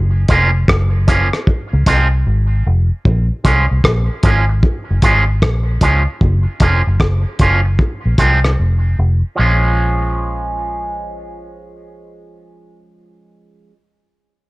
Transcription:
Already playing: F#1
0.28 F1 F3 A#3 C#4 F4, kick, closed hi-hat
0.68 F#1, kick, cross-stick
1.07 F3 A#3 C#4 F4, kick, closed hi-hat
1.33 cross-stick
1.47 kick
1.73 C#2
1.86 C2 F3 G#3 C4 F4, kick, closed hi-hat
2.27 G#1
2.67 F1
3.05 A#1, kick
3.44 C2 F3 G#3 C#4 F4, kick, closed hi-hat
3.71 C2
3.84 A#1, kick, cross-stick
4.23 G#1 F3 G#3 C#4 F4, kick, closed hi-hat
4.49 muted clean electric guitar stroke
4.63 kick
4.91 F#1
5.02 G#1 F3 G#3 C#4 F4, kick, closed hi-hat
5.42 A#1, kick, cross-stick
5.81 C#2 F3 G#3 C#4 F4, kick, closed hi-hat
6.21 F#1, kick
6.60 F1 F3 A#3 C#4 F4, kick, closed hi-hat
6.87 F#1
7.00 F#1, kick, cross-stick
7.39 F#1 F3 A#3 C#4 F4, kick, closed hi-hat
7.65 muted clean electric guitar stroke
7.79 kick
8.06 A#1
8.18 C2 F3 G#3 C4 F4, kick, closed hi-hat
8.45 cross-stick
8.59 F1
8.99 F1
9.36 A#1 F3 G#3 C#4
9.41 F4

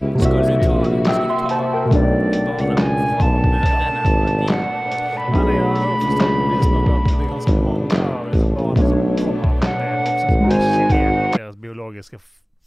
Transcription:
Already playing: C#2 C#3 B3 C#4 E4 G4 B4 E5
0.15 C3 A#3
0.19 C2 C3 G3 A#3 E4 F#4, kick, closed hi-hat
0.25 E5
0.62 A#1, kick, closed hi-hat
0.84 closed hi-hat
1.05 G5 E6, snare, clap, closed hi-hat
1.29 E5 C6
1.49 C5 A5, closed hi-hat
1.73 A#4 G5
1.85 B2 A3
1.91 B1 A3 B3 D4 D5, kick, closed hi-hat
2.33 closed hi-hat
2.59 C#2 F#5, closed hi-hat
2.77 G#5, snare, clap, closed hi-hat
3.20 B1 A5, kick, closed hi-hat
3.44 kick
3.63 kick, closed hi-hat
4.05 G#1, kick, closed hi-hat
4.27 closed hi-hat
4.48 F#5, snare, clap, closed hi-hat
4.92 closed hi-hat
5.17 B5
5.28 B2 A3
5.34 B1 D4 G#4, kick, closed hi-hat
5.76 closed hi-hat
6.01 C#2, closed hi-hat
6.20 snare, clap, closed hi-hat
6.62 B1, kick, closed hi-hat
6.86 kick
7.05 kick, closed hi-hat
7.47 G#1, kick, snare, closed hi-hat
7.90 F#1, snare, clap, closed hi-hat
8.33 A1, kick, open hi-hat
8.58 A#1, closed hi-hat
8.71 B2 A3
8.76 B1 A3 B3 D4, kick, closed hi-hat
8.81 C#5
9.18 closed hi-hat
9.44 kick
9.62 F#5, snare, clap, closed hi-hat
10.06 closed hi-hat
10.29 A1, kick
10.40 G#3 D#4
10.47 G#1 G#3 D#4 F#4 A#4 C5 G#5, closed hi-hat
10.73 closed hi-hat
10.90 G#1 F#5, kick, closed hi-hat
11.33 clap, closed hi-hat

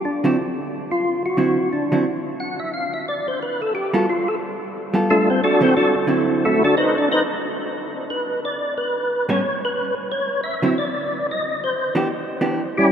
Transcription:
0.05 D4
0.24 D3 F#3 C4 E4
0.92 F4
1.26 F#4
1.37 D3 F#3 C4 E4 F#4
1.73 D4
1.92 D3 F#3 C4 E4
2.40 F#5
2.59 E5
2.74 F5
2.94 E5
3.08 D5
3.28 C5
3.43 B4
3.62 A4
3.75 G4
3.93 G3 B3 F4 F#4 A4
4.10 F4
4.28 A4
4.94 G3 B3 F4 A4
5.10 A3 D4 F4 A4
5.30 C4 C5
5.44 D4 F#4 A4 D5
5.61 D3 F#3 C4 E4 F#4 A4 C5
5.77 D4 F#4 A4 D5
6.07 D3 F#3 C4 E4
6.45 A3 E4 F#4 A4
6.64 D4 F#4 A4 D5
6.77 D#4 B4 C5 D#5
6.98 D4 D5
7.12 D#4 B4 C5 D#5
8.10 B4
8.45 D5
8.78 B4
9.29 A2 G3 B3 C#4 C#5
9.65 B4
10.12 C#5
10.44 E5
10.62 D3 F#3 C4 E4
10.78 D5
11.31 D#5
11.64 C5
11.95 E3 B3 D4 G4
12.41 E3 B3 D4 G4
12.77 G3 C#4 E4 G4

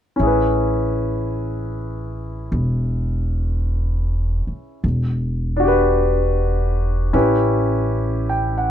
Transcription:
0.16 A1 C#4 E4
0.23 G#4
0.27 B4
2.52 E1
4.47 muted upright bass stroke
4.84 E1
5.56 D4 F#4
5.64 G4
5.68 B4
7.13 A1 C#4 E4 G4 B4
8.29 G5
8.58 F#5

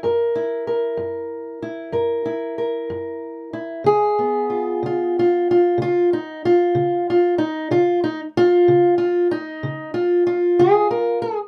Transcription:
0.03 F#2 A#4
0.35 E4
0.67 A#4
0.97 F#2
1.62 E4
1.92 F#2 A#4
2.26 E4
2.58 A#4
2.90 F#2
3.53 E4
3.84 C#3 G#4
4.19 B3
4.50 F4
4.83 C#3 F4
5.19 F4
5.51 F4
5.78 C#3
5.82 F4
6.13 D#4
6.45 F4
6.75 C#3
7.10 F4
7.38 D#4
7.71 C#3 F4
8.04 D#4
8.37 F4
8.68 C#3
8.98 F4
9.31 D#4
9.63 C#3
9.94 F4
10.27 F4
10.59 C#3 G#4
10.91 A#4
11.22 G#4

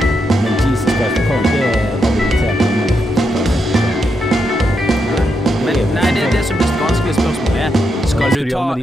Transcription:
0.01 D2 D3 A3 D4 F#4 A4 E5, kick, open hi-hat
0.19 D4 F#4 A4
0.30 G2 A3 D4 F#4 A4, snare, open hi-hat
0.46 F#4 A4 D5, muted upright bass stroke
0.50 D4
0.58 A2 D3 A3 D4 F#4 A4, kick, open hi-hat
0.77 D4 F#4 A4
0.87 G1 A3 D4 A4 D5, snare, open hi-hat
1.04 F#4 A4 D5
1.08 D4
1.15 A1 A2 E3 G3 C#4 G4 A4 C#5, kick, open hi-hat
1.32 G4 A4 B4, muted upright bass stroke
1.36 G3 C#4
1.44 E2 G3 C#4 G4 A4 C#5, snare, open hi-hat
1.61 G3 C#4 G4 A4 E5, muted upright bass stroke
1.73 C#2 A2 E3 G3 C#4 G4 A4, kick, open hi-hat
1.91 A1 G3 C#4 G4 A4
2.02 C#2 G3 C#4 G4 A4, snare, open hi-hat
2.19 G3 C#4 G4 A4 E5
2.31 D2 D3 A3 D4 F#4 A4 F#5, kick, open hi-hat
2.49 D4 F#4 A4 D5
2.60 G2 A3 F#4 A4 D5, snare, open hi-hat
2.77 D4 F#4 A4, muted upright bass stroke
2.89 A2 D3 A3 D4 F#4 A4, kick, open hi-hat
3.06 D4 F#4 A4, muted upright bass stroke
3.17 B2 A3 D4 F#4 A4, snare, open hi-hat
3.35 D4 F#4 A4, muted upright bass stroke, snare
3.45 D2 D3 A3 D4 F#4 A4, kick, crash
3.64 D4 F#4 A4
3.74 A2 A3 D4 A4 D5, snare, open hi-hat
3.92 D4 F#4 A4 C5, muted upright bass stroke
4.03 F#2 D3 A3 D4 F#4 A4, kick, open hi-hat
4.20 D2 D4 F#4 A4
4.31 F#1 F4, snare, open hi-hat
4.49 D4 F#4 A4, muted upright bass stroke
4.59 G1 G3 D4 F4 G4 B4, kick, open hi-hat
4.77 D4 G4 B4, muted upright bass stroke
4.89 B1 G3 B4, snare, open hi-hat
5.07 D4 G4 B4
5.17 D2 G3 D4 G4 B4, kick, open hi-hat
5.35 D4 G4 B4, muted upright bass stroke
5.45 G#1 G3 D4 G4 B4, snare, open hi-hat
5.63 D4 G4 B4, muted upright bass stroke
5.74 A1 A2 E3 G3 C#4 G4 A4, kick, open hi-hat
5.91 G3 C#4 G4 A4, muted upright bass stroke
6.03 E2 G3 C#4 G4 A4 C5, snare, open hi-hat
6.21 G3 C#4 G4 A4 C5, muted upright bass stroke
6.31 C#2 A2 E3 G3 C#4 G4 A4, kick, open hi-hat
6.50 A1 G3 C#4 G4 A4
6.60 D2 G3 C#4 F4 G4 A4, snare, open hi-hat
6.78 G3 C#4 G4 A4
6.88 A1 A2 E3 G3 C#4 F4 G4 A4, kick, open hi-hat
7.06 G3 C#4 G4 A4, muted upright bass stroke
7.17 D2 G3 C#4 G4 A4, snare, open hi-hat
7.35 G3 C#4 G4 A4
7.46 E2 A2 E3 G3 C#4 G4 A4, kick, open hi-hat
7.63 G3 C#4 G4 A4
7.74 G2 G3 C#4 G4 A4, snare, open hi-hat
7.93 G3 C#4 G4 A4
8.03 D2 D3 A3 D4 F#4 A4, kick, open hi-hat
8.21 D4 F#4 A4 B5, muted upright bass stroke
8.32 A2

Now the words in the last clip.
Men Jesus Christ, du kan jo ikke argumentere mot å ta imot de barna. Nei. det Men, er jo nei, det, sånn det som blir vanskelig spørsmål er Skal skal du ta,